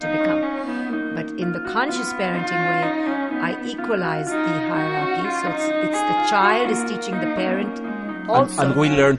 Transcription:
Already playing: harp C#4 D#4 F4, cello D#4
0.20 harp C#4
0.43 cello C#4
0.66 cello B3, harp D#4
0.89 cello A#3
0.93 harp D#4
1.42 harp F4
1.65 harp F#4
1.87 cello B3, harp F4
2.35 harp D#4, cello F4
2.59 harp C#4
2.83 cello D#4
3.06 cello C#4, harp D#4
3.31 cello B3, harp D#4
3.78 harp F4
4.03 harp F#4
4.26 cello D#4, harp F4
4.74 harp D#4, cello F#4
4.97 harp C#4
5.24 cello F4
5.46 harp D#4, cello D#4
5.70 harp D#4
5.94 cello G#4
6.17 harp F4
6.40 harp F#4, cello F#4
6.65 cello A#3, harp F4
7.12 harp D#4, cello D#4
7.37 harp C#4
7.46 cello B3
7.61 cello A#3
7.84 cello G#3, harp D#4
8.09 cello F#3, harp D#4
8.58 harp F4
8.82 cello C#4, harp F#4
9.06 harp F#4

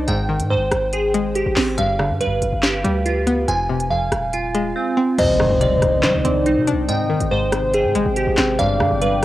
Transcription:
0.08 808-style bass G#1, synth pluck G#2, synth keys G5, closed hi-hat
0.29 synth pluck D#3
0.40 808-style bass G#2, closed hi-hat
0.50 synth pluck G#2, synth keys C5
0.56 808-style bass G#1
0.71 808-style bass G#1, cross-stick, closed hi-hat
0.93 synth keys G#4, closed hi-hat
1.14 synth pluck G#3, closed hi-hat
1.35 synth keys G4, closed hi-hat
1.46 808-style bass G#1
1.56 808-style bass G#1, synth pluck C4, snare, clap, open hi-hat
1.78 808-style bass G1, synth pluck G2, synth keys F5, closed hi-hat
1.99 synth pluck D3, cross-stick
2.10 808-style bass G2
2.21 synth pluck G2, synth keys B4, closed hi-hat
2.26 808-style bass G1
2.42 808-style bass G1, closed hi-hat
2.52 808-style bass G1
2.63 synth keys G4, snare, clap
2.84 808-style bass D2, synth pluck G3, closed hi-hat
3.06 synth keys F4, closed hi-hat
3.27 synth pluck B3, closed hi-hat
3.48 808-style bass F1, synth pluck F2, synth keys G#5, closed hi-hat
3.69 synth pluck C3
3.80 closed hi-hat
3.90 synth pluck F2, synth keys F5
4.12 808-style bass D#1, cross-stick, closed hi-hat
4.33 synth keys F4, closed hi-hat
4.55 synth pluck G#3, closed hi-hat
4.76 synth keys C4
4.97 synth pluck C4
5.18 808-style bass C2, synth pluck C3, ambient pad D#3 C4 D#4, soft synth lead C5, synth keys D#5, closed hi-hat, crash, impact
5.40 808-style bass G2, synth pluck D#3, cross-stick
5.50 808-style bass C2
5.61 synth pluck C3, synth keys D5, closed hi-hat
5.72 808-style bass D2
5.82 808-style bass C2, cross-stick, closed hi-hat
6.03 808-style bass G3, synth keys C5, snare, clap
6.14 808-style bass C2
6.25 808-style bass C2, synth pluck C4, soft synth lead D5, closed hi-hat
6.46 synth keys D#4, closed hi-hat
6.57 808-style bass C3
6.67 synth pluck D4, closed hi-hat
6.73 808-style bass C2
6.88 synth pluck G#2, ambient pad C3 G#3 G5, soft synth lead D#5, synth keys G5, closed hi-hat
7.10 synth pluck D#3
7.20 808-style bass G#1, closed hi-hat
7.31 synth pluck G#2, synth keys C5
7.52 soft synth lead C5, cross-stick, closed hi-hat
7.74 synth keys G#4, closed hi-hat
7.84 808-style bass G#2
7.95 808-style bass G#1, synth pluck G#3, closed hi-hat
8.06 808-style bass G#1
8.16 synth keys G4, closed hi-hat
8.27 808-style bass G#1
8.37 808-style bass G#1, synth pluck C4, snare, clap
8.59 808-style bass G1, synth pluck G2, ambient pad F3 B3, soft synth lead D5, synth keys F5, closed hi-hat
8.80 808-style bass G2, synth pluck D3, cross-stick
8.91 808-style bass G1
9.01 synth pluck G2, synth keys B4, closed hi-hat

